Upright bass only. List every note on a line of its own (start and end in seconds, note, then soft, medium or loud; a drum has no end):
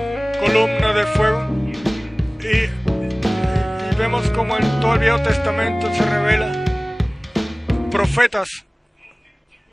0.00 0.43 G#1 medium
0.46 1.11 A#1 medium
1.15 1.69 C2 medium
1.72 muted upright bass stroke soft
1.84 2.50 A1 medium
2.53 3.19 B1 medium
3.22 3.87 G#1 medium
3.92 4.45 A#1 loud
4.48 muted upright bass stroke soft
4.60 5.29 C#2 medium
5.29 5.95 F2 medium
5.98 6.67 F#1 medium
6.67 7.21 G#1 loud
7.24 muted upright bass stroke soft
7.36 8.02 D#2 medium
8.04 8.19 C#2 medium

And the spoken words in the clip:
columna de fuego y, y vemos como en todo el Viejo Testamento se revela profetas